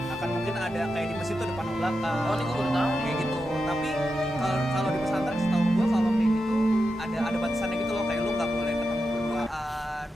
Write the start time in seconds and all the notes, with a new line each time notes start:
Already playing: C3 E4 C5 A5
0.21 A#2 F4 D5
0.45 G4
0.67 A2 G4 E5 G5
1.14 G2 F4 A5
1.38 A#5
1.61 A2 E4 C5 C6
2.07 A#2 D4
2.54 C3 C4 A5
3.00 D3 A#3
3.24 C4
3.46 D#3 D#4 C5 G5
3.92 D3 D5
4.15 D#5
4.38 C3 A#3 D#5
4.85 D#3 C4 D5
5.31 F3 A3 C5 A5
5.78 G3 A#4 A#5
6.25 A3 A4 C6
6.71 G4
6.96 A4
7.19 A#3 D5 D6
7.43 C4
7.67 D4
7.91 D#4
8.15 F4
8.62 D4
8.86 D#4
9.10 F4